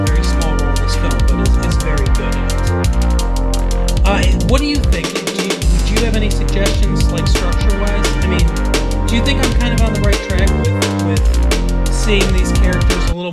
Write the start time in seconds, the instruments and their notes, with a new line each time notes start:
Already playing: analog synth pad A#4 D5
0.07 detuned saw bass A#1, analog synth pad F3 C4, kick, closed hi-hat
0.16 closed hi-hat
0.24 closed hi-hat
0.33 closed hi-hat
0.42 detuned saw bass F1, closed hi-hat
0.59 closed hi-hat
0.76 closed hi-hat
0.94 closed hi-hat
1.11 closed hi-hat
1.20 kick
1.28 fm bass A#1, closed hi-hat
1.46 kick, closed hi-hat
1.54 closed hi-hat
1.63 closed hi-hat
1.72 kick, closed hi-hat
1.80 detuned saw bass F1, closed hi-hat
1.98 kick, closed hi-hat
2.06 kick
2.15 closed hi-hat
2.32 closed hi-hat
2.50 closed hi-hat
2.58 closed hi-hat
2.67 fm bass F2, closed hi-hat
2.84 detuned saw bass A#1, kick, closed hi-hat
2.93 closed hi-hat
3.02 closed hi-hat
3.10 closed hi-hat
3.19 detuned saw bass F1, closed hi-hat
3.36 closed hi-hat
3.54 closed hi-hat
3.71 closed hi-hat
3.88 closed hi-hat
3.97 kick
4.06 fm bass A#1, closed hi-hat
4.23 kick, closed hi-hat
4.32 closed hi-hat
4.40 closed hi-hat
4.49 kick, closed hi-hat
4.58 closed hi-hat
4.75 detuned saw bass C2, kick, closed hi-hat
4.84 kick
4.92 snare, closed hi-hat, swell
5.04 snare
5.10 closed hi-hat
5.16 snare, closed hi-hat
5.27 snare, closed hi-hat
5.36 snare, closed hi-hat
5.44 closed hi-hat
5.50 snare
5.62 detuned saw bass G1, analog synth pad G3 D4 A#4 D5, kick, closed hi-hat, crash
5.70 closed hi-hat
5.79 closed hi-hat
5.88 closed hi-hat
5.96 detuned saw bass F1, snare, closed hi-hat
6.14 closed hi-hat
6.31 closed hi-hat
6.49 closed hi-hat
6.66 snare, closed hi-hat
6.74 kick
6.83 fm bass G1, closed hi-hat
7.00 kick, closed hi-hat
7.09 closed hi-hat
7.18 closed hi-hat
7.26 kick, closed hi-hat
7.35 detuned saw bass F1, snare, closed hi-hat
7.53 kick, closed hi-hat
7.61 kick
7.70 closed hi-hat
7.87 closed hi-hat
8.05 snare, closed hi-hat
8.13 closed hi-hat
8.22 fm bass D2, closed hi-hat
8.39 detuned saw bass G1, analog synth pad C5, kick, closed hi-hat
8.48 closed hi-hat
8.57 closed hi-hat
8.65 closed hi-hat
8.74 detuned saw bass F1, snare, closed hi-hat
8.91 closed hi-hat
9.09 closed hi-hat
9.26 closed hi-hat
9.43 snare, closed hi-hat
9.52 kick
9.61 fm bass G1, closed hi-hat
9.78 kick, closed hi-hat
9.87 closed hi-hat
9.95 closed hi-hat
10.04 kick, closed hi-hat
10.13 snare, closed hi-hat
10.30 fm bass D2, kick, closed hi-hat
10.39 kick
10.47 closed hi-hat
10.65 fm bass G2, closed hi-hat
10.82 snare, closed hi-hat
10.91 closed hi-hat
10.99 closed hi-hat
11.17 detuned saw bass A#1, analog synth pad F3 C4 A#4 D5, kick, closed hi-hat
11.25 closed hi-hat
11.34 closed hi-hat
11.43 closed hi-hat
11.51 detuned saw bass F1, snare, closed hi-hat
11.69 closed hi-hat
11.86 closed hi-hat
12.03 closed hi-hat
12.21 snare, closed hi-hat
12.29 kick
12.38 fm bass A#1, closed hi-hat
12.55 kick, closed hi-hat
12.64 closed hi-hat
12.73 closed hi-hat
12.81 kick, closed hi-hat
12.90 detuned saw bass F1, snare, closed hi-hat
13.07 kick, closed hi-hat